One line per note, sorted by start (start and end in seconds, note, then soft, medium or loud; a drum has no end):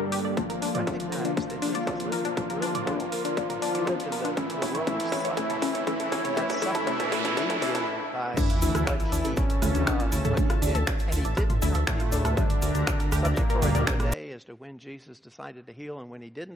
0.00 0.33 G2 medium
0.00 4.33 D3 medium
0.00 0.33 G3 medium
0.00 4.33 A#3 medium
0.00 0.35 A4 medium
0.00 riser medium
0.12 0.18 G4 loud
0.12 open hi-hat loud
0.25 0.35 D5 medium
0.37 1.35 A#2 medium
0.37 1.35 F3 medium
0.37 1.27 F3 medium
0.37 4.33 F3 medium
0.37 1.35 A#3 medium
0.37 0.47 D4 medium
0.37 4.33 F4 medium
0.37 1.27 F4 medium
0.37 kick loud
0.37 closed hi-hat medium
0.50 0.60 A#4 medium
0.50 closed hi-hat medium
0.62 0.72 D4 medium
0.62 open hi-hat loud
0.75 0.85 D5 medium
0.75 closed hi-hat medium
0.75 mid tom medium
0.87 0.99 D4 medium
0.87 kick loud
0.87 closed hi-hat medium
1.00 closed hi-hat medium
1.12 1.22 A#4 medium
1.12 open hi-hat loud
1.25 1.35 D4 medium
1.25 closed hi-hat medium
1.37 2.35 A#2 medium
1.37 2.35 F3 medium
1.37 2.27 F3 medium
1.37 2.35 A#3 medium
1.37 1.47 D4 medium
1.37 2.27 F4 loud
1.37 kick loud
1.37 closed hi-hat medium
1.50 1.60 A#4 medium
1.50 closed hi-hat medium
1.62 1.72 D4 loud
1.62 open hi-hat loud
1.75 1.85 D5 medium
1.75 closed hi-hat medium
1.87 1.99 D4 medium
1.87 kick loud
1.87 closed hi-hat soft
2.00 closed hi-hat medium
2.12 2.22 A#4 medium
2.12 open hi-hat loud
2.25 2.35 D4 medium
2.25 closed hi-hat medium
2.37 3.35 A#2 medium
2.37 3.27 F3 medium
2.37 3.35 F3 medium
2.37 3.35 A#3 medium
2.37 2.47 D4 medium
2.37 3.27 F4 loud
2.37 kick loud
2.37 closed hi-hat medium
2.50 2.60 A#4 medium
2.50 closed hi-hat medium
2.62 2.72 D4 loud
2.62 open hi-hat loud
2.75 2.85 D5 medium
2.75 closed hi-hat medium
2.75 mid tom medium
2.87 2.99 D4 medium
2.87 kick loud
2.87 closed hi-hat medium
3.00 closed hi-hat medium
3.12 3.22 A#4 medium
3.12 open hi-hat loud
3.25 3.35 D4 medium
3.25 closed hi-hat medium
3.37 4.35 A#2 medium
3.37 4.27 F3 medium
3.37 4.35 F3 medium
3.37 4.35 A#3 medium
3.37 3.47 D4 medium
3.37 4.27 F4 loud
3.37 kick loud
3.37 closed hi-hat medium
3.50 3.60 A#4 medium
3.50 closed hi-hat medium
3.50 mid tom medium
3.62 3.72 D4 loud
3.62 open hi-hat loud
3.75 3.85 D5 medium
3.75 closed hi-hat medium
3.87 3.99 D4 medium
3.87 kick loud
3.87 closed hi-hat medium
4.00 closed hi-hat medium
4.12 4.22 A#4 medium
4.12 open hi-hat loud
4.25 4.35 D4 medium
4.25 closed hi-hat medium
4.37 8.33 D2 medium
4.37 4.85 A2 medium
4.37 8.33 C#3 medium
4.37 8.33 E3 medium
4.37 4.85 E3 medium
4.37 8.33 A3 medium
4.37 4.85 A3 medium
4.37 4.47 C#4 medium
4.37 4.85 E4 loud
4.37 8.33 E4 medium
4.37 kick loud
4.37 closed hi-hat medium
4.50 4.60 A4 medium
4.50 closed hi-hat medium
4.62 4.72 C#4 loud
4.62 kick loud
4.62 open hi-hat loud
4.75 4.85 C#5 medium
4.75 closed hi-hat medium
4.75 mid tom medium
4.87 5.35 A2 medium
4.87 5.35 E3 medium
4.87 5.35 A3 medium
4.87 4.97 C#4 medium
4.87 5.35 E4 loud
4.87 kick loud
4.87 closed hi-hat medium
5.00 5.10 A4 medium
5.00 closed hi-hat medium
5.12 5.22 C#4 loud
5.12 kick loud
5.12 open hi-hat loud
5.25 5.35 C#5 medium
5.25 closed hi-hat medium
5.37 5.85 A2 medium
5.37 5.85 E3 medium
5.37 5.85 A3 medium
5.37 5.47 C#4 medium
5.37 5.85 E4 loud
5.37 kick loud
5.37 closed hi-hat medium
5.50 5.60 A4 medium
5.50 closed hi-hat medium
5.62 5.72 C#4 loud
5.62 kick loud
5.62 open hi-hat loud
5.75 5.85 C#5 medium
5.75 closed hi-hat medium
5.87 6.35 A2 medium
5.87 6.35 E3 medium
5.87 6.35 A3 loud
5.87 5.97 C#4 medium
5.87 6.35 E4 loud
5.87 kick loud
5.87 closed hi-hat medium
6.00 6.10 A4 medium
6.00 closed hi-hat medium
6.12 6.22 C#4 loud
6.12 kick loud
6.12 open hi-hat loud
6.25 6.35 C#5 medium
6.25 closed hi-hat medium
6.37 6.60 A2 medium
6.37 6.60 E3 medium
6.37 6.60 A3 medium
6.37 6.47 C#4 medium
6.37 6.60 E4 loud
6.37 kick loud
6.37 closed hi-hat medium
6.37 noise sweep medium
6.50 6.60 A4 medium
6.50 kick medium
6.50 closed hi-hat medium
6.62 6.85 A2 medium
6.62 6.85 E3 medium
6.62 6.85 A3 medium
6.62 6.72 C#4 medium
6.62 6.85 E4 loud
6.62 kick loud
6.62 open hi-hat loud
6.75 6.85 A4 medium
6.75 kick medium
6.75 closed hi-hat medium
6.75 mid tom medium
6.87 7.10 A2 medium
6.87 7.10 E3 medium
6.87 7.10 A3 medium
6.87 6.97 C#4 medium
6.87 7.10 E4 loud
6.87 kick loud
6.87 closed hi-hat medium
7.00 7.10 A4 medium
7.00 kick loud
7.00 closed hi-hat medium
7.12 7.35 A2 medium
7.12 7.35 E3 medium
7.12 7.35 A3 loud
7.12 7.22 C#4 medium
7.12 7.35 E4 loud
7.12 kick loud
7.12 open hi-hat loud
7.25 7.35 A4 medium
7.25 kick medium
7.25 closed hi-hat medium
7.37 7.60 A2 medium
7.37 7.60 E3 medium
7.37 7.60 A3 loud
7.37 7.47 C#4 medium
7.37 7.60 E4 loud
7.37 kick loud
7.37 closed hi-hat medium
7.50 7.60 A4 medium
7.50 kick medium
7.50 closed hi-hat medium
7.50 mid tom medium
7.62 7.85 A2 medium
7.62 7.85 E3 medium
7.62 7.85 A3 medium
7.62 7.72 C#4 medium
7.62 7.85 E4 loud
7.62 kick loud
7.62 open hi-hat loud
7.75 7.85 A4 medium
7.75 kick medium
7.75 closed hi-hat medium
8.37 9.59 D3 medium
8.37 12.33 E3 medium
8.37 9.27 E3 medium
8.37 9.59 A3 medium
8.37 8.49 D4 loud
8.37 9.59 D4 medium
8.37 9.27 E4 loud
8.37 12.33 A4 medium
8.37 14.14 E5 medium
8.37 12.33 A5 medium
8.37 kick loud
8.37 closed hi-hat medium
8.37 crash loud
8.37 sub drop medium
8.37 cabasa medium
8.49 8.56 F4 medium
8.49 closed hi-hat medium
8.49 cabasa soft
8.62 8.71 D2 loud
8.62 8.68 E4 loud
8.62 open hi-hat loud
8.62 cabasa loud
8.75 8.84 D2 medium
8.75 8.85 A4 medium
8.75 cross-stick medium
8.75 closed hi-hat medium
8.75 cabasa soft
8.87 8.97 D4 medium
8.87 finger snap loud
8.87 kick loud
8.87 closed hi-hat medium
8.87 cabasa medium
9.00 9.10 F4 medium
9.00 closed hi-hat medium
9.00 cabasa soft
9.12 9.21 D2 medium
9.12 9.22 D4 loud
9.12 open hi-hat loud
9.12 cabasa medium
9.24 9.34 A1 medium
9.24 9.35 A4 medium
9.24 closed hi-hat medium
9.24 cabasa soft
9.37 10.77 C#3 medium
9.37 10.77 C#4 loud
9.37 9.49 D4 medium
9.37 kick loud
9.37 closed hi-hat medium
9.37 cabasa medium
9.50 closed hi-hat medium
9.50 cabasa soft
9.62 9.71 D2 loud
9.62 10.34 E3 loud
9.62 10.34 A3 medium
9.62 10.34 E4 loud
9.62 9.72 F4 medium
9.62 cross-stick medium
9.62 open hi-hat loud
9.62 cabasa loud
9.75 9.84 D2 medium
9.75 9.85 D4 medium
9.75 closed hi-hat medium
9.75 cabasa soft
9.87 9.99 D4 loud
9.87 finger snap loud
9.87 kick loud
9.87 closed hi-hat medium
9.87 cabasa medium
10.00 10.06 F4 medium
10.00 closed hi-hat medium
10.00 cabasa soft
10.12 10.21 D2 medium
10.12 10.18 E4 loud
10.12 open hi-hat loud
10.12 cabasa medium
10.24 10.34 D2 medium
10.24 10.35 A4 medium
10.24 closed hi-hat medium
10.24 mid tom medium
10.24 cabasa soft
10.37 10.58 D3 medium
10.37 10.58 A3 medium
10.37 10.47 D4 medium
10.37 10.58 D4 medium
10.37 kick loud
10.37 closed hi-hat medium
10.37 cabasa medium
10.50 10.60 F4 medium
10.50 cross-stick medium
10.50 closed hi-hat medium
10.50 cabasa soft
10.62 10.71 D2 loud
10.62 10.72 D4 loud
10.62 open hi-hat loud
10.62 cabasa loud
10.75 10.84 D2 medium
10.75 10.85 A4 medium
10.75 closed hi-hat medium
10.75 cabasa soft
10.87 10.99 D4 medium
10.87 finger snap loud
10.87 kick loud
10.87 closed hi-hat medium
10.87 cabasa medium
10.99 closed hi-hat medium
10.99 cabasa soft
11.12 11.21 D2 medium
11.12 11.22 F4 medium
11.12 open hi-hat loud
11.12 cabasa medium
11.24 11.34 A1 medium
11.24 11.35 D4 medium
11.24 closed hi-hat medium
11.24 cabasa soft
11.37 11.49 D4 loud
11.37 kick loud
11.37 cross-stick medium
11.37 closed hi-hat medium
11.37 cabasa medium
11.50 11.56 F4 medium
11.50 closed hi-hat medium
11.50 mid tom medium
11.50 cabasa soft
11.62 11.71 D2 loud
11.62 12.34 D3 medium
11.62 12.34 A3 medium
11.62 12.34 D4 loud
11.62 11.68 E4 loud
11.62 open hi-hat loud
11.62 cabasa loud
11.74 11.84 D2 medium
11.74 11.85 A4 medium
11.74 closed hi-hat medium
11.74 cabasa soft
11.87 12.33 A2 medium
11.87 12.33 A3 medium
11.87 11.97 D4 medium
11.87 finger snap loud
11.87 kick loud
11.87 closed hi-hat medium
11.87 cabasa medium
12.00 12.10 F4 medium
12.00 closed hi-hat medium
12.00 cabasa soft
12.12 12.21 D2 loud
12.12 12.22 D4 loud
12.12 open hi-hat loud
12.12 cabasa loud
12.25 12.34 D2 medium
12.25 12.35 A4 medium
12.25 cross-stick medium
12.25 closed hi-hat medium
12.25 cabasa soft
12.37 13.59 G2 medium
12.37 13.27 D3 medium
12.37 13.59 D3 medium
12.37 13.59 G3 loud
12.37 12.49 D4 medium
12.37 13.27 D4 loud
12.37 14.14 G4 medium
12.37 14.14 A#4 medium
12.37 14.14 A#5 medium
12.37 kick loud
12.37 closed hi-hat medium
12.37 cabasa medium
12.50 closed hi-hat medium
12.50 cabasa soft
12.62 12.71 D2 loud
12.62 12.72 A#4 medium
12.62 open hi-hat loud
12.62 cabasa loud
12.75 12.84 D2 medium
12.75 12.85 D4 medium
12.75 closed hi-hat medium
12.75 cabasa soft
12.87 12.99 D4 loud
12.87 finger snap loud
12.87 kick loud
12.87 closed hi-hat medium
12.87 cabasa medium
13.00 13.06 A#4 medium
13.00 closed hi-hat medium
13.00 cabasa soft
13.12 13.21 D2 loud
13.12 13.18 G4 loud
13.12 cross-stick medium
13.12 open hi-hat loud
13.12 cabasa medium
13.25 13.34 D2 medium
13.25 13.35 D5 medium
13.25 closed hi-hat medium
13.25 cabasa soft
13.36 14.14 A#2 medium
13.36 14.14 A#3 loud
13.36 13.47 D4 medium
13.36 kick loud
13.36 closed hi-hat medium
13.36 cabasa medium
13.50 13.60 A#4 medium
13.50 closed hi-hat medium
13.50 cabasa soft
13.62 13.71 D2 loud
13.62 14.14 G2 medium
13.62 14.14 D3 medium
13.62 14.14 G3 loud
13.62 13.72 D4 loud
13.62 open hi-hat loud
13.62 cabasa loud
13.75 13.84 D2 medium
13.75 13.85 D5 medium
13.75 closed hi-hat medium
13.75 cabasa soft
13.87 13.99 D4 medium
13.87 finger snap loud
13.87 kick loud
13.87 closed hi-hat medium
13.87 cabasa medium
14.00 cross-stick medium
14.00 closed hi-hat medium
14.00 cabasa soft